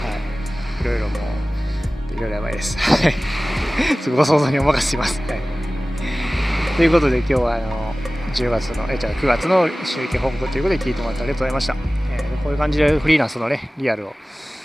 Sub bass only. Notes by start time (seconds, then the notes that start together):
Already playing: D#1
0.81 G#1
1.84 D#1
3.22 D#1
4.60 D#1
6.33 G#1
7.36 D#1
8.75 D#1
10.12 D#1
11.84 G#1
12.88 D#1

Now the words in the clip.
はい。いろいろもういろいろやばいです。はい。すごい想像にお任せします。はい。ということで今日はあの 10月の、え、じゃあ9月の収益報告ということで聞いてもらってありがとうございました。えー、こういう感じでフリーランスのね、リアルを、